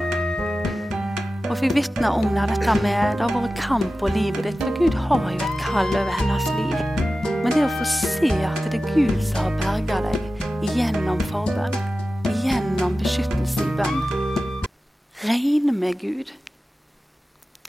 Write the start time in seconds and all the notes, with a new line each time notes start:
Already playing: F2 F3 F4 D#5 F5
0.12 high bongo, high conga, high timbale
0.38 F2 G#3 G#4 C5, high bongo, high conga
0.65 G2, high bongo, low bongo, high conga, high timbale, low timbale
0.90 G3 G4 G5, high bongo, high conga, high timbale
1.17 high bongo, high conga, high timbale
1.44 B3 B4 D5, high bongo, high conga, high timbale
1.70 high bongo, high conga, high timbale
1.96 D2 B3 B4 D5, high conga, high timbale
2.23 G3 G4 G5, high bongo, high conga
2.48 G3 G4 G5, high bongo, high conga, high timbale
2.75 G#1, high bongo, low bongo, high conga, high timbale, low timbale
3.02 C4 C5 D#5, high bongo, high conga
3.29 G3 G4 G5, high bongo, high conga, high timbale
3.55 high bongo, high conga
3.81 C4 C5 D#5, high bongo, high conga, high timbale
4.07 D#2 G3 G4 G5, high conga, high timbale
4.34 high bongo, high conga, high timbale
4.60 D2 C4 C5 D#5, high bongo, high conga, high timbale
4.87 C2, high bongo, high conga
5.14 D#3 D#4 D#5, low bongo, high conga, low timbale
5.39 C6, high bongo, high conga, high timbale, maracas
5.66 G3 G4 A#4, high bongo, high conga, high timbale, maracas
5.92 high bongo, high conga, high timbale, maracas
6.18 C2 G3 G4 A#4 A#5, high conga, high timbale, maracas
6.44 D#3 D#4 D#5, high bongo, high conga, maracas
6.71 D#3 D#4 D#5 G#5, high bongo, high conga, high timbale, maracas
6.97 D#2 F5, high bongo, low bongo, high conga, high timbale, low timbale, maracas
7.23 G3 G4 A#4, high bongo, high conga, maracas
7.50 D#3 D#4 D#5 G5, high bongo, high conga, high timbale, maracas
7.76 high bongo, high conga, maracas
8.03 G3 G4 A#4 D#5, high bongo, high conga, high timbale, maracas
8.28 D#2 D#3 D#4 D5 G5, high conga, high timbale, maracas
8.56 high bongo, high conga, high timbale, maracas
8.82 G3 G4 A#4, high bongo, high conga, maracas
9.09 G#1, high bongo, low bongo, high conga, high timbale, low timbale, maracas
9.35 D#3 D#4 D#5, high bongo, high timbale, maracas
9.61 high bongo, high conga, high timbale, maracas
9.88 G#3 G#4 C5, high bongo, high conga, high timbale, maracas
10.13 high bongo, high conga, high timbale, maracas
10.40 D#2 G#3 G#4 C5, high conga, high timbale, maracas
10.67 D#3 D#4 D#5, high bongo, high conga, maracas
10.94 D#3 D#4 D#5, high bongo, high conga, high timbale, maracas
11.20 G2, high bongo, low bongo, high conga, high timbale, maracas
11.46 B3 B4 D5, high bongo, high conga, maracas
11.73 G3 G4 G5, high bongo, high conga, high timbale, maracas
11.99 high bongo, high conga, maracas
12.25 B3 B4 D5, high bongo, high conga, high timbale, maracas
12.51 D2 G3 G4 G5, high conga, high timbale, maracas
12.78 high bongo, high conga, high timbale, maracas
13.04 B3 B4 D5, high bongo, high conga, maracas
13.31 C2, high conga, high timbale, low timbale, maracas
13.57 D#3 D#4 D#5, low bongo, high conga, high timbale, maracas
13.83 D6, high bongo, high conga, high timbale, maracas
14.10 G3 G4 A#4, high bongo, high conga, high timbale, maracas
14.36 high bongo, high conga, high timbale, maracas
14.62 G2 C6, high conga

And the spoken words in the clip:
da. Og fikk vitne om det, dette med, det har vært kamp på livet ditt. For Gud har jo et kall over hennes liv. Men det å få se at det er Gud som har berga deg gjennom forbønn, gjennom beskyttelse i bønn Regne med Gud.